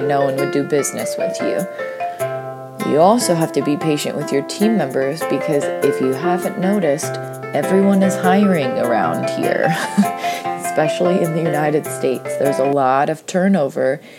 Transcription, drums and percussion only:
0.29 shaker soft
0.38 shaker medium
0.98 shaker medium
1.59 shaker medium
2.20 shaker medium
2.80 shaker medium
3.01 shaker soft
3.10 shaker soft
3.30 shaker soft
3.41 shaker medium
3.81 shaker soft
4.00 shaker medium
4.21 shaker soft
4.31 shaker soft
4.50 shaker soft
4.60 shaker medium
4.80 shaker soft
4.90 shaker soft
5.11 shaker soft
5.21 shaker medium
5.52 shaker medium
5.82 shaker medium
6.12 shaker medium
6.42 shaker medium
6.73 shaker medium
7.03 shaker medium
7.24 shaker soft
7.34 shaker soft
7.53 shaker soft
7.63 shaker medium
7.93 shaker soft
8.24 shaker medium
8.54 shaker medium
8.84 shaker medium
9.14 shaker medium
9.43 shaker medium
9.64 shaker soft
9.74 shaker soft
9.95 shaker soft
10.05 shaker medium
10.34 shaker soft
10.64 shaker medium
11.24 shaker medium
11.54 shaker medium
11.84 shaker medium
12.15 shaker medium
12.45 shaker medium
12.55 shaker soft

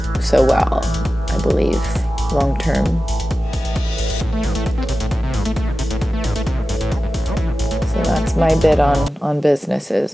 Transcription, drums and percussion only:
0.04 closed hi-hat medium
0.15 kick loud
0.15 closed hi-hat medium
0.38 open hi-hat loud
0.49 closed hi-hat medium
0.60 kick loud
0.60 closed hi-hat medium
0.83 open hi-hat loud
0.94 closed hi-hat medium
1.05 kick loud
1.05 closed hi-hat medium
1.28 open hi-hat loud
1.39 closed hi-hat medium
1.50 kick loud
1.50 closed hi-hat medium
1.73 open hi-hat loud
1.84 closed hi-hat medium
1.95 kick loud
1.95 closed hi-hat medium
2.18 open hi-hat loud
2.30 closed hi-hat medium
2.40 kick loud
2.40 closed hi-hat medium
2.63 open hi-hat loud
2.75 closed hi-hat medium
2.86 kick loud
2.86 closed hi-hat medium
3.08 open hi-hat loud
3.20 closed hi-hat medium
3.31 kick loud
3.31 closed hi-hat medium
3.53 kick medium
3.53 open hi-hat loud
3.65 closed hi-hat medium
3.76 kick loud
3.76 closed hi-hat medium
3.98 open hi-hat loud
4.10 closed hi-hat medium
4.21 kick loud
4.21 closed hi-hat medium
4.43 open hi-hat loud
4.55 closed hi-hat medium
4.66 kick loud
4.66 closed hi-hat medium
4.89 open hi-hat loud
5.00 closed hi-hat medium
5.11 kick loud
5.11 closed hi-hat medium
5.34 open hi-hat loud
5.45 closed hi-hat medium
5.56 kick loud
5.56 closed hi-hat medium
5.79 open hi-hat loud
5.91 closed hi-hat medium
6.01 kick loud
6.01 closed hi-hat medium
6.24 open hi-hat loud
6.36 closed hi-hat medium
6.47 kick loud
6.47 closed hi-hat medium
6.69 open hi-hat loud
6.81 closed hi-hat medium
6.92 kick loud
6.92 closed hi-hat medium
7.14 kick medium
7.14 open hi-hat loud
7.26 closed hi-hat medium
7.37 kick loud
7.37 closed hi-hat medium
7.59 open hi-hat loud
7.71 closed hi-hat medium
7.82 kick loud
7.82 closed hi-hat medium
8.04 open hi-hat loud
8.16 closed hi-hat medium
8.27 kick loud
8.27 closed hi-hat medium
8.50 open hi-hat loud
8.61 closed hi-hat medium
8.72 kick loud
8.72 closed hi-hat medium
8.95 open hi-hat loud

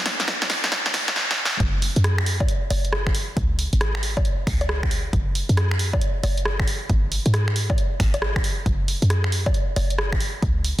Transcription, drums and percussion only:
0.06 snare medium
0.06 open hi-hat loud
0.20 snare medium
0.20 closed hi-hat medium
0.28 kick loud
0.28 snare loud
0.42 snare medium
0.42 closed hi-hat soft
0.50 snare loud
0.50 open hi-hat medium
0.64 snare medium
0.64 closed hi-hat medium
0.72 kick loud
0.72 snare loud
0.86 snare medium
0.94 snare loud
0.94 open hi-hat loud
1.08 snare medium
1.08 closed hi-hat medium
1.16 snare medium
1.31 snare medium
1.45 snare medium
1.60 kick loud
1.60 closed hi-hat medium
1.82 open hi-hat loud
1.96 closed hi-hat medium
2.04 cross-stick loud
2.04 closed hi-hat medium
2.18 finger snap medium
2.26 open hi-hat medium
2.40 kick loud
2.40 closed hi-hat soft
2.40 high bongo medium
2.48 closed hi-hat medium
2.70 open hi-hat loud
2.70 high bongo medium
2.85 closed hi-hat medium
2.93 cross-stick loud
3.07 finger snap medium
3.07 kick medium
3.15 open hi-hat medium
3.37 kick loud
3.37 closed hi-hat medium
3.59 open hi-hat loud
3.73 closed hi-hat medium
3.81 cross-stick loud
3.81 closed hi-hat medium
3.95 finger snap medium
4.03 open hi-hat loud
4.17 kick loud
4.17 closed hi-hat soft
4.17 high bongo medium
4.25 closed hi-hat medium
4.47 finger snap medium
4.47 kick loud
4.47 open hi-hat loud
4.61 closed hi-hat medium
4.61 high bongo medium
4.69 cross-stick loud
4.83 finger snap medium
4.83 kick medium
4.91 open hi-hat medium
5.13 kick loud
5.13 closed hi-hat medium
5.35 open hi-hat loud
5.49 closed hi-hat medium
5.57 cross-stick loud
5.57 closed hi-hat medium
5.71 finger snap medium
5.79 open hi-hat medium
5.93 kick loud
5.93 closed hi-hat soft
5.93 high bongo medium
6.01 closed hi-hat medium
6.23 open hi-hat loud
6.23 high bongo medium
6.37 closed hi-hat medium
6.45 cross-stick loud
6.59 finger snap medium
6.59 kick medium
6.67 open hi-hat medium
6.89 kick loud
6.89 closed hi-hat medium
7.12 open hi-hat loud
7.26 closed hi-hat medium
7.34 cross-stick loud
7.34 closed hi-hat medium
7.48 finger snap medium
7.56 open hi-hat medium
7.70 kick loud
7.70 closed hi-hat soft
7.70 high bongo medium
7.78 closed hi-hat medium
8.00 finger snap medium
8.00 kick loud
8.00 open hi-hat loud
8.14 closed hi-hat medium
8.14 high bongo medium
8.22 cross-stick loud
8.36 finger snap medium
8.36 kick medium
8.44 open hi-hat medium
8.66 kick loud
8.66 closed hi-hat medium
8.88 open hi-hat loud
9.02 closed hi-hat medium
9.10 cross-stick loud
9.10 closed hi-hat medium
9.24 finger snap medium
9.32 open hi-hat medium
9.46 kick loud
9.46 closed hi-hat soft
9.46 high bongo medium
9.54 closed hi-hat medium
9.76 open hi-hat loud
9.76 high bongo medium
9.90 closed hi-hat medium
9.98 cross-stick loud
10.12 finger snap medium
10.12 kick medium
10.20 open hi-hat medium
10.42 kick loud
10.42 closed hi-hat medium
10.64 open hi-hat loud

